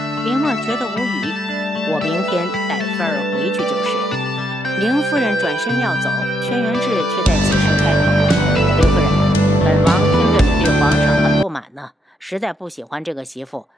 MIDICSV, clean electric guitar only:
0, 0, Header, 1, 2, 480
1, 0, Start_track
1, 0, Key_signature, 1, "major"
1, 0, Tempo, 523560
1, 885, Time_signature, 3, 2, 24, 8
1, 10477, End_track
2, 0, Start_track
2, 0, Title_t, "Clean electric guitar"
2, 0, Program_c, 0, 27
2, 0, Note_on_c, 0, 50, 40
2, 0, Note_on_c, 0, 57, 39
2, 0, Note_on_c, 0, 62, 37
2, 0, Note_on_c, 0, 66, 40
2, 0, Note_on_c, 0, 74, 41
2, 153, Note_off_c, 0, 57, 0
2, 157, Note_on_c, 0, 57, 40
2, 161, Note_off_c, 0, 66, 0
2, 400, Note_on_c, 0, 66, 38
2, 638, Note_off_c, 0, 74, 0
2, 639, Note_off_c, 0, 50, 0
2, 642, Note_on_c, 0, 74, 41
2, 877, Note_on_c, 0, 55, 42
2, 883, Note_off_c, 0, 66, 0
2, 905, Note_off_c, 0, 57, 0
2, 1122, Note_on_c, 0, 57, 39
2, 1359, Note_off_c, 0, 62, 0
2, 1363, Note_on_c, 0, 62, 37
2, 1596, Note_off_c, 0, 57, 0
2, 1607, Note_on_c, 0, 57, 41
2, 1844, Note_on_c, 0, 67, 40
2, 2087, Note_off_c, 0, 74, 0
2, 2091, Note_on_c, 0, 71, 42
2, 2322, Note_off_c, 0, 55, 0
2, 2326, Note_on_c, 0, 55, 40
2, 2556, Note_off_c, 0, 57, 0
2, 2567, Note_on_c, 0, 57, 39
2, 2569, Note_off_c, 0, 62, 0
2, 2807, Note_on_c, 0, 62, 42
2, 3037, Note_off_c, 0, 57, 0
2, 3048, Note_on_c, 0, 57, 44
2, 3075, Note_off_c, 0, 67, 0
2, 3294, Note_on_c, 0, 67, 40
2, 3532, Note_off_c, 0, 71, 0
2, 3536, Note_on_c, 0, 71, 44
2, 3771, Note_off_c, 0, 62, 0
2, 3771, Note_on_c, 0, 48, 44
2, 3772, Note_off_c, 0, 57, 0
2, 3799, Note_off_c, 0, 71, 0
2, 4013, Note_off_c, 0, 55, 0
2, 4013, Note_on_c, 0, 55, 42
2, 4259, Note_on_c, 0, 60, 39
2, 4490, Note_off_c, 0, 55, 0
2, 4493, Note_on_c, 0, 55, 43
2, 4727, Note_off_c, 0, 67, 0
2, 4731, Note_on_c, 0, 64, 42
2, 4974, Note_off_c, 0, 48, 0
2, 4974, Note_on_c, 0, 71, 46
2, 5215, Note_on_c, 0, 48, 44
2, 5446, Note_off_c, 0, 55, 0
2, 5457, Note_on_c, 0, 55, 41
2, 5458, Note_off_c, 0, 60, 0
2, 5701, Note_on_c, 0, 60, 38
2, 5928, Note_off_c, 0, 55, 0
2, 5934, Note_off_c, 0, 64, 0
2, 5939, Note_on_c, 0, 55, 47
2, 6172, Note_on_c, 0, 64, 43
2, 6175, Note_off_c, 0, 71, 0
2, 6415, Note_off_c, 0, 48, 0
2, 6417, Note_on_c, 0, 71, 45
2, 6650, Note_off_c, 0, 55, 0
2, 6653, Note_off_c, 0, 64, 0
2, 6656, Note_off_c, 0, 71, 0
2, 6658, Note_off_c, 0, 60, 0
2, 6661, Note_on_c, 0, 55, 61
2, 6897, Note_on_c, 0, 57, 54
2, 7141, Note_on_c, 0, 62, 55
2, 7369, Note_off_c, 0, 57, 0
2, 7373, Note_on_c, 0, 57, 60
2, 7614, Note_on_c, 0, 67, 58
2, 7849, Note_on_c, 0, 71, 60
2, 7855, Note_off_c, 0, 55, 0
2, 8089, Note_on_c, 0, 55, 60
2, 8323, Note_off_c, 0, 57, 0
2, 8327, Note_on_c, 0, 57, 58
2, 8566, Note_off_c, 0, 62, 0
2, 8570, Note_on_c, 0, 62, 57
2, 8808, Note_off_c, 0, 57, 0
2, 8809, Note_off_c, 0, 67, 0
2, 8812, Note_on_c, 0, 57, 63
2, 9047, Note_off_c, 0, 71, 0
2, 9051, Note_on_c, 0, 67, 61
2, 9286, Note_off_c, 0, 55, 0
2, 9293, Note_on_c, 0, 71, 65
2, 9523, Note_on_c, 0, 50, 62
2, 9528, Note_off_c, 0, 67, 0
2, 9529, Note_off_c, 0, 71, 0
2, 9766, Note_off_c, 0, 57, 0
2, 9770, Note_on_c, 0, 57, 62
2, 10010, Note_off_c, 0, 62, 0
2, 10013, Note_on_c, 0, 62, 57
2, 10249, Note_off_c, 0, 57, 0
2, 10253, Note_on_c, 0, 57, 62
2, 10477, Note_off_c, 0, 50, 0
2, 10477, Note_off_c, 0, 57, 0
2, 10477, Note_off_c, 0, 62, 0
2, 10477, End_track
0, 0, End_of_file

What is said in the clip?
林默觉得无语。我明天带芬儿回去就是。林夫人转身要走，轩辕志却在此时开口。林夫人，本王听着你对皇上很不满呢，实在不喜欢这个媳妇。